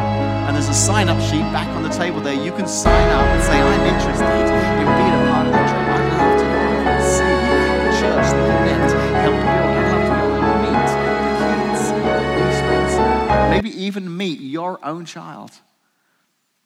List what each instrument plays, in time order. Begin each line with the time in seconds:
Already playing: double bass section G#1, grand piano G#2 C#5 G#5, cello section G#2, viola section G#3 E4, violin section G#4 C#5 E5
0.19 grand piano C#4
0.44 grand piano E4
0.69 grand piano G#4, violin section G#4
0.93 grand piano C#5
1.18 grand piano E4
1.41 grand piano G#2, viola section D#4
1.66 grand piano C4
1.77 violin section A4
1.90 grand piano D#4
2.14 grand piano G#4, violin section G#4
2.38 grand piano C5
2.62 grand piano D#4
2.84 double bass section C#2, grand piano C#2 G#4 C#5 E5, bassoon C#3, french horn section E3, viola section G#3 C#4, clarinet E4, cello section E4, violin section G#4 E5, flute C#5, oboe G#5, concert bass drum, crash
3.19 grand piano G#2, bassoon C#3, viola section F#3, oboe G#5
3.52 bassoon C#3, viola section G#3, grand piano G#3 C#4 G#4, violin section E4, cello section G#4, oboe G#5
3.85 bassoon C#3, grand piano G#3, viola section A3, cello section F#4, oboe G#5
4.19 grand piano C#2 C#5 E5 G#5, bassoon C#3, french horn section G#3, viola section G#3 E4, cello section E4, violin section E4 G#5, clarinet G#4, flute E5, oboe G#5
4.52 grand piano G#2, bassoon C#3, viola section F#3, cello section G#4, oboe G#5
4.86 bassoon C#3, grand piano G#3 C#4 G#4 E5 G#5 B5, viola section G#3 D#4, french horn section B3, cello section E4, clarinet B4, flute G#5, oboe G#5, violin section B5
5.19 bassoon C#3, grand piano G#3, viola section C#4, oboe G#5
5.52 grand piano C#2 C#5 F#5 A5, bassoon C#3, french horn section A3, viola section A3 C#4, violin section F#4 A5, cello section F#4, clarinet A4, flute F#5, oboe A5
5.86 bassoon C#3, grand piano C#3, viola section E4, oboe A5
6.18 bassoon C#3, viola section F#3 D#4, french horn section G#3, grand piano A3 C#4 F#4 G#5, cello section G#4, clarinet G#4, violin section B4 G#5, flute E5, oboe A5
6.53 bassoon C#3, grand piano A3, viola section C#4, cello section F#4, oboe A5
6.83 grand piano C#2 A4 F#5, bassoon C#3, french horn section F#3, viola section F#4, clarinet F#4, cello section A4, violin section A4 F#5, flute C#5, oboe A5
6.88 grand piano C#5
7.18 grand piano C#3, bassoon C#3, viola section E4, cello section F#4, oboe A5
7.51 bassoon C#3, grand piano A3 C#4 F#4, viola section D#4, cello section B4, oboe A5
7.84 bassoon C#3, grand piano A3, viola section C#4, cello section A4, oboe A5
8.00 french horn section D#3, clarinet D#4, flute B4, violin section D#5, grand piano D#5
8.16 double bass section C#2, grand piano C#2 G#4 C#5 E5, bassoon C#3, french horn section E3, viola section G#3, clarinet E4, violin section G#4 E5, cello section G#4, flute C#5, oboe G#5
8.49 grand piano G#2, bassoon C#3, viola section A3, cello section F#4, oboe G#5
8.81 bassoon C#3, grand piano G#3 C#4 G#4, viola section C#4, cello section G#4, oboe G#5
9.13 bassoon C#3, french horn section F#3, grand piano G#3 F#5, viola section D#4, clarinet F#4, flute D#5, violin section F#5, oboe G#5
9.45 grand piano C#2 C#5 E5 G#5, bassoon C#3, viola section G#3 E4, french horn section G#3, cello section E4, clarinet G#4, flute E5, oboe G#5, violin section G#5
9.78 grand piano G#2, bassoon C#3, viola section F#3, cello section F#4, oboe G#5
10.09 bassoon C#3, viola section G#3 C#4, grand piano G#3 C#4 G#4, violin section E4, cello section G#4, oboe G#5
10.40 bassoon C#3, viola section G#3, grand piano G#3 A5, french horn section A3, cello section E4, clarinet A4, flute F#5, oboe G#5, violin section A5
10.73 grand piano C#2 G#5, bassoon D#3, french horn section G#3, viola section B3, violin section F#4 G#5, cello section F#4, clarinet G#4, flute E5, oboe F#5
11.05 grand piano C#3, bassoon D#3, viola section A3, cello section G#4, oboe F#5
11.39 bassoon D#3, viola section G#3 D#4, grand piano A3 D#4 F#4, cello section F#4, violin section F#4, oboe F#5
11.72 bassoon D#3, viola section F#3, grand piano A3, cello section G#4, oboe F#5
12.03 grand piano C#2 C#5 D#5 F#5, bassoon D#3, french horn section F#3, clarinet F#4, viola section F#4, cello section A4, flute D#5, violin section F#5, oboe F#5
12.35 grand piano C#3, bassoon D#3, oboe F#5
12.65 bassoon D#3, viola section A3 C#4, grand piano A3 D#4 F#4, cello section F#4, oboe F#5
12.97 bassoon D#3, grand piano A3 A5, french horn section A3, viola section B3, cello section E4, clarinet A4, oboe F#5, flute F#5, violin section A5
13.29 grand piano C2 C5 D#5 G#5, double bass section C2, bassoon G#3, french horn section G#3, viola section C4 D#4, cello section D#4, clarinet G#4, violin section G#4 G#5, flute D#5, oboe F#5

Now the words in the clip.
And there's a sign up sheet back on the table there. You can sign up and say, I'm interested in being a part of that trip. I'd love to go over and see the church that Connect helped build. I'd love to go and meet the kids that we sponsor. Maybe even meet your own child.